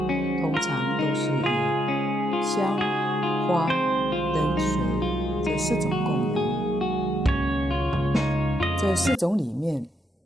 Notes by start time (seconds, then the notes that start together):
Already playing: G#3 C5
0.09 C#3 C#4 F4
0.54 F4 A#4
0.99 D#4
1.44 F4 G#4
1.88 C#4 D#4
2.33 F4
2.78 F#4 G#4
3.23 F4
3.67 C2 D#3 F#3 C4 G#4 C5
4.12 F4
4.57 D#4
5.02 F4
5.47 A#3 D#4
5.92 F#4
6.36 G#4
6.81 F#4
7.26 C#2 C#3 C#4 C#5 F5, kick, floor tom
7.71 F4
7.93 C#2, floor tom
8.15 D#4, snare
8.60 F2 F4 D#5
9.05 C#4 F5, floor tom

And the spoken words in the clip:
通常都是以香、花、灯、水这四种供养。这四种里面，